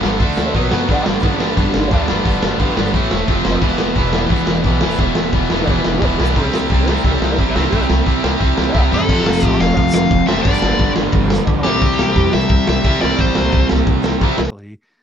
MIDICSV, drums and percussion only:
0, 0, Header, 1, 2, 480
1, 0, Start_track
1, 0, Tempo, 341491
1, 1255, Time_signature, 4, 2, 24, 8
1, 20387, End_track
2, 0, Start_track
2, 0, Title_t, "Drums"
2, 43, Note_on_c, 9, 38, 116
2, 184, Note_off_c, 9, 38, 0
2, 283, Note_on_c, 9, 46, 57
2, 284, Note_on_c, 9, 36, 120
2, 424, Note_off_c, 9, 46, 0
2, 425, Note_off_c, 9, 36, 0
2, 525, Note_on_c, 9, 38, 104
2, 666, Note_off_c, 9, 38, 0
2, 766, Note_on_c, 9, 46, 57
2, 768, Note_on_c, 9, 36, 110
2, 907, Note_off_c, 9, 46, 0
2, 908, Note_off_c, 9, 36, 0
2, 1004, Note_on_c, 9, 38, 111
2, 1145, Note_off_c, 9, 38, 0
2, 1248, Note_on_c, 9, 46, 64
2, 1249, Note_on_c, 9, 36, 115
2, 1389, Note_off_c, 9, 36, 0
2, 1389, Note_off_c, 9, 46, 0
2, 1490, Note_on_c, 9, 38, 118
2, 1630, Note_off_c, 9, 38, 0
2, 1731, Note_on_c, 9, 36, 107
2, 1731, Note_on_c, 9, 46, 59
2, 1871, Note_off_c, 9, 46, 0
2, 1872, Note_off_c, 9, 36, 0
2, 1973, Note_on_c, 9, 38, 103
2, 2113, Note_off_c, 9, 38, 0
2, 2206, Note_on_c, 9, 46, 64
2, 2210, Note_on_c, 9, 36, 105
2, 2346, Note_off_c, 9, 46, 0
2, 2350, Note_off_c, 9, 36, 0
2, 2444, Note_on_c, 9, 38, 105
2, 2584, Note_off_c, 9, 38, 0
2, 2681, Note_on_c, 9, 46, 60
2, 2690, Note_on_c, 9, 36, 109
2, 2822, Note_off_c, 9, 46, 0
2, 2830, Note_off_c, 9, 36, 0
2, 2925, Note_on_c, 9, 38, 106
2, 3066, Note_off_c, 9, 38, 0
2, 3166, Note_on_c, 9, 46, 58
2, 3170, Note_on_c, 9, 36, 114
2, 3306, Note_off_c, 9, 46, 0
2, 3311, Note_off_c, 9, 36, 0
2, 3409, Note_on_c, 9, 38, 120
2, 3550, Note_off_c, 9, 38, 0
2, 3646, Note_on_c, 9, 46, 54
2, 3652, Note_on_c, 9, 36, 112
2, 3787, Note_off_c, 9, 46, 0
2, 3793, Note_off_c, 9, 36, 0
2, 3895, Note_on_c, 9, 38, 112
2, 4036, Note_off_c, 9, 38, 0
2, 4131, Note_on_c, 9, 46, 58
2, 4133, Note_on_c, 9, 36, 110
2, 4272, Note_off_c, 9, 46, 0
2, 4274, Note_off_c, 9, 36, 0
2, 4373, Note_on_c, 9, 38, 112
2, 4514, Note_off_c, 9, 38, 0
2, 4612, Note_on_c, 9, 46, 57
2, 4613, Note_on_c, 9, 36, 108
2, 4753, Note_off_c, 9, 36, 0
2, 4753, Note_off_c, 9, 46, 0
2, 4847, Note_on_c, 9, 38, 105
2, 4987, Note_off_c, 9, 38, 0
2, 5081, Note_on_c, 9, 49, 93
2, 5087, Note_on_c, 9, 36, 114
2, 5221, Note_off_c, 9, 49, 0
2, 5228, Note_off_c, 9, 36, 0
2, 5317, Note_on_c, 9, 38, 118
2, 5457, Note_off_c, 9, 38, 0
2, 5553, Note_on_c, 9, 46, 59
2, 5566, Note_on_c, 9, 36, 102
2, 5694, Note_off_c, 9, 46, 0
2, 5707, Note_off_c, 9, 36, 0
2, 5803, Note_on_c, 9, 38, 114
2, 5943, Note_off_c, 9, 38, 0
2, 6038, Note_on_c, 9, 46, 57
2, 6048, Note_on_c, 9, 36, 111
2, 6179, Note_off_c, 9, 46, 0
2, 6188, Note_off_c, 9, 36, 0
2, 6283, Note_on_c, 9, 38, 109
2, 6423, Note_off_c, 9, 38, 0
2, 6517, Note_on_c, 9, 46, 59
2, 6529, Note_on_c, 9, 36, 104
2, 6657, Note_off_c, 9, 46, 0
2, 6669, Note_off_c, 9, 36, 0
2, 6758, Note_on_c, 9, 38, 112
2, 6898, Note_off_c, 9, 38, 0
2, 6994, Note_on_c, 9, 46, 60
2, 7009, Note_on_c, 9, 36, 114
2, 7135, Note_off_c, 9, 46, 0
2, 7150, Note_off_c, 9, 36, 0
2, 7241, Note_on_c, 9, 38, 123
2, 7382, Note_off_c, 9, 38, 0
2, 7482, Note_on_c, 9, 46, 54
2, 7491, Note_on_c, 9, 36, 110
2, 7622, Note_off_c, 9, 46, 0
2, 7631, Note_off_c, 9, 36, 0
2, 7729, Note_on_c, 9, 38, 107
2, 7870, Note_off_c, 9, 38, 0
2, 7972, Note_on_c, 9, 46, 58
2, 7976, Note_on_c, 9, 36, 103
2, 8112, Note_off_c, 9, 46, 0
2, 8117, Note_off_c, 9, 36, 0
2, 8215, Note_on_c, 9, 38, 114
2, 8356, Note_off_c, 9, 38, 0
2, 8461, Note_on_c, 9, 36, 110
2, 8466, Note_on_c, 9, 46, 58
2, 8601, Note_off_c, 9, 36, 0
2, 8607, Note_off_c, 9, 46, 0
2, 8710, Note_on_c, 9, 38, 104
2, 8851, Note_off_c, 9, 38, 0
2, 8943, Note_on_c, 9, 36, 117
2, 8951, Note_on_c, 9, 46, 64
2, 9083, Note_off_c, 9, 36, 0
2, 9091, Note_off_c, 9, 46, 0
2, 9186, Note_on_c, 9, 38, 117
2, 9326, Note_off_c, 9, 38, 0
2, 9420, Note_on_c, 9, 36, 102
2, 9425, Note_on_c, 9, 46, 60
2, 9561, Note_off_c, 9, 36, 0
2, 9566, Note_off_c, 9, 46, 0
2, 9668, Note_on_c, 9, 38, 104
2, 9808, Note_off_c, 9, 38, 0
2, 9902, Note_on_c, 9, 36, 108
2, 9908, Note_on_c, 9, 46, 59
2, 10043, Note_off_c, 9, 36, 0
2, 10048, Note_off_c, 9, 46, 0
2, 10149, Note_on_c, 9, 38, 110
2, 10290, Note_off_c, 9, 38, 0
2, 10382, Note_on_c, 9, 36, 109
2, 10388, Note_on_c, 9, 46, 62
2, 10523, Note_off_c, 9, 36, 0
2, 10528, Note_off_c, 9, 46, 0
2, 10623, Note_on_c, 9, 38, 106
2, 10764, Note_off_c, 9, 38, 0
2, 10861, Note_on_c, 9, 36, 107
2, 10864, Note_on_c, 9, 46, 60
2, 11002, Note_off_c, 9, 36, 0
2, 11004, Note_off_c, 9, 46, 0
2, 11098, Note_on_c, 9, 38, 115
2, 11238, Note_off_c, 9, 38, 0
2, 11335, Note_on_c, 9, 46, 53
2, 11336, Note_on_c, 9, 36, 101
2, 11475, Note_off_c, 9, 46, 0
2, 11477, Note_off_c, 9, 36, 0
2, 11582, Note_on_c, 9, 38, 108
2, 11722, Note_off_c, 9, 38, 0
2, 11816, Note_on_c, 9, 36, 105
2, 11818, Note_on_c, 9, 46, 61
2, 11956, Note_off_c, 9, 36, 0
2, 11958, Note_off_c, 9, 46, 0
2, 12053, Note_on_c, 9, 38, 109
2, 12193, Note_off_c, 9, 38, 0
2, 12295, Note_on_c, 9, 36, 104
2, 12295, Note_on_c, 9, 38, 58
2, 12435, Note_off_c, 9, 36, 0
2, 12436, Note_off_c, 9, 38, 0
2, 12543, Note_on_c, 9, 43, 86
2, 12684, Note_off_c, 9, 43, 0
2, 12775, Note_on_c, 9, 36, 120
2, 12781, Note_on_c, 9, 49, 127
2, 12915, Note_off_c, 9, 36, 0
2, 12921, Note_off_c, 9, 49, 0
2, 13020, Note_on_c, 9, 38, 125
2, 13161, Note_off_c, 9, 38, 0
2, 13253, Note_on_c, 9, 36, 114
2, 13255, Note_on_c, 9, 51, 75
2, 13393, Note_off_c, 9, 36, 0
2, 13396, Note_off_c, 9, 51, 0
2, 13500, Note_on_c, 9, 38, 113
2, 13641, Note_off_c, 9, 38, 0
2, 13730, Note_on_c, 9, 36, 119
2, 13734, Note_on_c, 9, 51, 82
2, 13871, Note_off_c, 9, 36, 0
2, 13875, Note_off_c, 9, 51, 0
2, 13970, Note_on_c, 9, 38, 125
2, 14110, Note_off_c, 9, 38, 0
2, 14208, Note_on_c, 9, 51, 89
2, 14210, Note_on_c, 9, 36, 108
2, 14349, Note_off_c, 9, 51, 0
2, 14350, Note_off_c, 9, 36, 0
2, 14457, Note_on_c, 9, 38, 119
2, 14597, Note_off_c, 9, 38, 0
2, 14684, Note_on_c, 9, 51, 79
2, 14690, Note_on_c, 9, 36, 123
2, 14824, Note_off_c, 9, 51, 0
2, 14831, Note_off_c, 9, 36, 0
2, 14931, Note_on_c, 9, 38, 121
2, 15071, Note_off_c, 9, 38, 0
2, 15170, Note_on_c, 9, 36, 109
2, 15171, Note_on_c, 9, 51, 74
2, 15310, Note_off_c, 9, 36, 0
2, 15312, Note_off_c, 9, 51, 0
2, 15401, Note_on_c, 9, 38, 111
2, 15542, Note_off_c, 9, 38, 0
2, 15633, Note_on_c, 9, 51, 77
2, 15646, Note_on_c, 9, 36, 125
2, 15773, Note_off_c, 9, 51, 0
2, 15786, Note_off_c, 9, 36, 0
2, 15888, Note_on_c, 9, 38, 126
2, 16028, Note_off_c, 9, 38, 0
2, 16123, Note_on_c, 9, 51, 81
2, 16127, Note_on_c, 9, 36, 120
2, 16263, Note_off_c, 9, 51, 0
2, 16268, Note_off_c, 9, 36, 0
2, 16367, Note_on_c, 9, 38, 108
2, 16508, Note_off_c, 9, 38, 0
2, 16611, Note_on_c, 9, 36, 118
2, 16613, Note_on_c, 9, 51, 79
2, 16752, Note_off_c, 9, 36, 0
2, 16753, Note_off_c, 9, 51, 0
2, 16854, Note_on_c, 9, 38, 115
2, 16995, Note_off_c, 9, 38, 0
2, 17092, Note_on_c, 9, 36, 103
2, 17092, Note_on_c, 9, 51, 74
2, 17232, Note_off_c, 9, 36, 0
2, 17232, Note_off_c, 9, 51, 0
2, 17332, Note_on_c, 9, 38, 111
2, 17472, Note_off_c, 9, 38, 0
2, 17558, Note_on_c, 9, 51, 83
2, 17569, Note_on_c, 9, 36, 124
2, 17698, Note_off_c, 9, 51, 0
2, 17710, Note_off_c, 9, 36, 0
2, 17815, Note_on_c, 9, 38, 127
2, 17955, Note_off_c, 9, 38, 0
2, 18056, Note_on_c, 9, 36, 111
2, 18056, Note_on_c, 9, 51, 91
2, 18196, Note_off_c, 9, 36, 0
2, 18197, Note_off_c, 9, 51, 0
2, 18291, Note_on_c, 9, 38, 113
2, 18431, Note_off_c, 9, 38, 0
2, 18533, Note_on_c, 9, 51, 84
2, 18538, Note_on_c, 9, 36, 120
2, 18674, Note_off_c, 9, 51, 0
2, 18679, Note_off_c, 9, 36, 0
2, 18769, Note_on_c, 9, 38, 125
2, 18910, Note_off_c, 9, 38, 0
2, 19007, Note_on_c, 9, 51, 72
2, 19016, Note_on_c, 9, 36, 112
2, 19147, Note_off_c, 9, 51, 0
2, 19156, Note_off_c, 9, 36, 0
2, 19247, Note_on_c, 9, 38, 117
2, 19387, Note_off_c, 9, 38, 0
2, 19491, Note_on_c, 9, 51, 72
2, 19496, Note_on_c, 9, 36, 112
2, 19631, Note_off_c, 9, 51, 0
2, 19637, Note_off_c, 9, 36, 0
2, 19734, Note_on_c, 9, 38, 121
2, 19875, Note_off_c, 9, 38, 0
2, 19978, Note_on_c, 9, 51, 75
2, 19979, Note_on_c, 9, 36, 112
2, 20118, Note_off_c, 9, 51, 0
2, 20119, Note_off_c, 9, 36, 0
2, 20212, Note_on_c, 9, 38, 120
2, 20352, Note_off_c, 9, 38, 0
2, 20387, End_track
0, 0, End_of_file